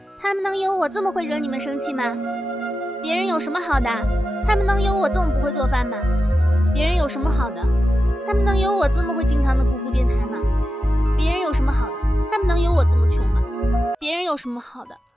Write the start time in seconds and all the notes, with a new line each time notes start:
0.53 A#3 F4 G#4 C#5 F5
3.73 G#1 G#3 C5 D#5
4.03 G#1
4.13 G#1
4.42 G#1
5.12 G#1
5.32 G#1
5.62 G#1
5.73 G#1
6.02 G#1
6.32 D#2
6.72 G#1
6.82 G#1
6.92 A#1 A#3 F4 G#4 C#5
7.23 G#1
7.32 A#1
7.62 A#1
8.32 A#1
8.52 A#1
8.82 G#1
8.92 A#1
9.22 A#1
9.92 A#1
10.12 G#1 D#4
10.42 G#1
10.52 G#1
10.82 G#1
11.52 G#1
11.72 G#1
12.02 G#1
12.13 G#1
12.43 G#1
12.73 D#2
13.12 G#1
13.22 G#1
13.32 A#1 A#3 F4 C#5 C6
13.62 G#1
13.72 A#1 F5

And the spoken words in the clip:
他们能有我这么会惹你们生气吗？别人有什么好的？他们能有我这么不会做饭吗？别人有什么好的？他们能有我这么会经常的咕咕电台吗？别人有什么好的？他们能有我这么穷吗？别人有什么好的？